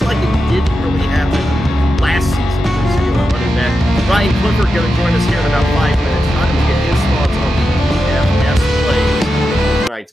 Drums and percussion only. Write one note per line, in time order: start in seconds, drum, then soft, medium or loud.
0.01 snare medium
0.01 mid tom medium
0.34 floor tom medium
0.50 mid tom medium
0.66 kick loud
0.66 floor tom medium
1.16 floor tom medium
1.33 snare medium
1.65 floor tom medium
1.98 kick loud
1.98 floor tom medium
2.64 snare medium
2.64 mid tom medium
2.97 floor tom medium
3.15 mid tom medium
3.31 kick loud
3.31 floor tom medium
3.81 floor tom medium
3.98 snare medium
4.31 floor tom medium
4.31 mid tom medium
4.63 kick loud
4.63 floor tom medium
5.28 snare medium
5.28 mid tom medium
5.62 floor tom medium
5.78 mid tom medium
5.94 kick loud
5.94 floor tom medium
6.43 floor tom medium
6.92 floor tom medium
6.92 mid tom medium
7.25 kick loud
7.25 floor tom medium
7.58 floor tom medium
7.91 snare medium
8.23 mid tom medium
8.40 floor tom medium
8.57 kick loud
8.57 crash loud
9.06 snare soft
9.21 snare loud
9.21 ride bell medium